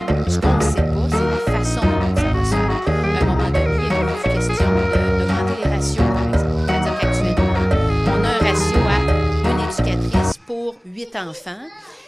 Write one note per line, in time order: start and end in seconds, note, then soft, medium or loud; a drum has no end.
0.08 0.23 D2 medium
0.08 bombo rim medium
0.08 cowbell medium
0.08 low timbale medium
0.08 long guiro medium
0.27 0.41 F2 medium
0.42 0.71 D2 medium
0.42 0.68 A#3 medium
0.42 0.68 D4 medium
0.42 0.68 G#4 loud
0.42 bombo low medium
0.42 bombo rim medium
0.42 cowbell medium
0.42 high conga medium
0.42 low conga medium
0.42 low timbale medium
0.42 short guiro medium
0.60 bombo rim medium
0.60 low timbale medium
0.60 short guiro medium
0.77 1.34 D#2 medium
0.77 bombo low medium
0.77 bombo rim medium
0.77 cowbell loud
0.77 long guiro medium
1.12 1.37 A#3 medium
1.12 1.37 D#4 medium
1.12 1.37 F#4 medium
1.12 1.50 A#4 loud
1.12 bombo rim medium
1.12 cowbell medium
1.12 high conga medium
1.12 short guiro medium
1.30 bombo rim medium
1.30 short guiro medium
1.47 1.75 A#1 medium
1.47 1.64 G#4 medium
1.47 bombo rim medium
1.47 cowbell medium
1.47 long guiro medium
1.64 1.81 D#4 medium
1.82 2.19 F#2 medium
1.82 2.07 A#3 medium
1.82 1.99 D#4 medium
1.82 2.07 D#4 medium
1.82 2.07 F4 medium
1.82 bombo low medium
1.82 bombo rim medium
1.82 cowbell medium
1.82 high conga medium
1.82 low timbale medium
1.82 short guiro medium
2.00 bombo rim medium
2.00 short guiro medium
2.17 2.73 G#1 medium
2.17 2.33 D#4 loud
2.17 bombo low medium
2.17 bombo rim medium
2.17 cowbell medium
2.17 long guiro medium
2.34 2.53 F#4 medium
2.51 2.76 C4 medium
2.51 2.76 D#4 medium
2.51 2.70 G#4 medium
2.51 2.76 G#4 medium
2.51 bombo rim medium
2.51 cowbell medium
2.51 high conga medium
2.51 short guiro medium
2.69 2.88 F#4 medium
2.69 bombo rim medium
2.69 short guiro medium
2.87 3.15 D#2 medium
2.87 3.03 G#4 medium
2.87 bombo rim medium
2.87 cowbell medium
2.87 long guiro medium
3.03 3.21 G#4 loud
3.03 high conga medium
3.20 3.56 C2 medium
3.20 3.45 C4 medium
3.20 3.45 D#4 medium
3.20 3.45 G#4 medium
3.20 bombo low medium
3.20 bombo rim medium
3.20 cowbell medium
3.20 high conga medium
3.20 low conga medium
3.20 low timbale medium
3.20 short guiro medium
3.39 bombo rim medium
3.39 short guiro medium
3.54 4.11 D#2 loud
3.54 3.68 C#5 loud
3.54 bombo low medium
3.54 bombo rim medium
3.54 cowbell loud
3.54 long guiro medium
3.66 3.79 A#4 medium
3.78 3.90 G#4 medium
3.89 4.14 A#3 medium
3.89 4.15 D#4 medium
3.89 4.15 F#4 medium
3.89 4.04 C#5 loud
3.89 bombo rim medium
3.89 cowbell medium
3.89 high conga medium
3.89 short guiro medium
4.02 4.15 A#4 medium
4.08 bombo rim medium
4.08 short guiro medium
4.14 4.23 G#4 medium
4.23 4.53 A#1 loud
4.23 4.36 C#5 medium
4.23 bombo rim medium
4.23 cowbell medium
4.23 long guiro medium
4.36 4.48 A#4 medium
4.49 4.59 G#4 medium
4.57 4.88 F#2 medium
4.57 4.84 A#3 medium
4.57 4.84 D#4 medium
4.57 4.84 F4 medium
4.57 5.60 A#4 loud
4.57 bombo low medium
4.57 bombo rim medium
4.57 cowbell medium
4.57 high conga medium
4.57 short guiro medium
4.77 bombo rim medium
4.77 short guiro medium
4.93 5.50 F#2 loud
4.93 bombo low medium
4.93 bombo rim medium
4.93 cowbell loud
4.93 long guiro medium
5.28 5.53 A#3 medium
5.28 5.53 C#4 medium
5.28 5.54 F#4 medium
5.28 bombo rim medium
5.28 cowbell medium
5.28 high conga medium
5.28 short guiro medium
5.47 bombo rim medium
5.47 short guiro medium
5.63 5.92 C#2 medium
5.63 bombo rim medium
5.63 cowbell medium
5.63 long guiro medium
5.97 6.36 A#2 medium
5.97 6.22 A#3 medium
5.97 6.22 C#4 medium
5.97 6.23 F#4 medium
5.97 bombo low medium
5.97 bombo rim medium
5.97 cowbell medium
5.97 high conga medium
5.97 low conga medium
5.97 low timbale medium
5.97 short guiro medium
6.16 bombo rim medium
6.16 short guiro medium
6.33 6.89 D#2 medium
6.33 bombo low medium
6.33 bombo rim medium
6.33 cowbell loud
6.33 long guiro medium
6.67 6.92 A#3 medium
6.67 6.92 D#4 medium
6.67 6.93 F#4 medium
6.67 6.87 F#5 medium
6.67 bombo rim loud
6.67 cowbell medium
6.67 high conga medium
6.67 short guiro medium
6.86 7.05 D#5 medium
6.86 bombo rim medium
6.86 short guiro medium
7.02 7.30 A#1 medium
7.02 7.22 C#5 medium
7.02 bombo rim medium
7.02 cowbell medium
7.02 long guiro medium
7.21 7.37 D#5 medium
7.21 high conga medium
7.36 7.74 F#2 medium
7.36 7.61 A#3 medium
7.36 7.61 D#4 medium
7.36 7.62 F#4 medium
7.36 7.58 C#5 medium
7.36 bombo low medium
7.36 bombo rim medium
7.36 cowbell medium
7.36 high conga medium
7.36 low timbale medium
7.36 short guiro medium
7.55 7.74 A#4 medium
7.55 bombo rim medium
7.55 short guiro medium
7.71 8.28 G#1 loud
7.71 7.91 A4 medium
7.71 bombo low medium
7.71 bombo rim medium
7.71 cowbell loud
7.71 long guiro medium
7.89 8.08 G#4 medium
8.06 8.30 C4 medium
8.06 8.31 D#4 medium
8.06 8.31 G#4 medium
8.06 8.27 A#4 medium
8.06 bombo rim medium
8.06 cowbell medium
8.06 high conga loud
8.06 short guiro medium
8.24 8.43 A4 medium
8.24 bombo rim medium
8.24 short guiro medium
8.40 8.69 D#2 loud
8.40 8.58 G#4 loud
8.40 bombo rim medium
8.40 cowbell medium
8.40 long guiro medium
8.58 9.60 G#4 medium
8.58 high conga medium
8.74 9.10 C2 loud
8.74 9.00 C4 medium
8.74 9.00 D#4 medium
8.74 9.00 G#4 medium
8.74 bombo low medium
8.74 bombo rim medium
8.74 cowbell medium
8.74 high conga medium
8.74 low conga medium
8.74 low timbale medium
8.74 short guiro medium
8.92 bombo rim medium
8.92 short guiro medium
9.08 9.66 D#2 loud
9.08 bombo low medium
9.08 bombo rim medium
9.08 cowbell loud
9.08 long guiro medium
9.44 9.69 A#3 medium
9.44 9.69 D#4 medium
9.44 9.69 F#4 loud
9.44 bombo rim medium
9.44 cowbell medium
9.44 high conga medium
9.44 short guiro medium
9.62 bombo rim medium
9.62 short guiro medium
9.78 10.07 A#1 loud
9.78 bombo rim medium
9.78 cowbell medium
9.78 long guiro medium
10.13 10.32 F#2 loud
10.13 10.32 A#3 loud
10.13 10.32 D#4 medium
10.13 10.32 F#4 loud
10.13 bombo low medium
10.13 bombo rim medium
10.13 cowbell medium
10.13 high conga medium
10.13 short guiro medium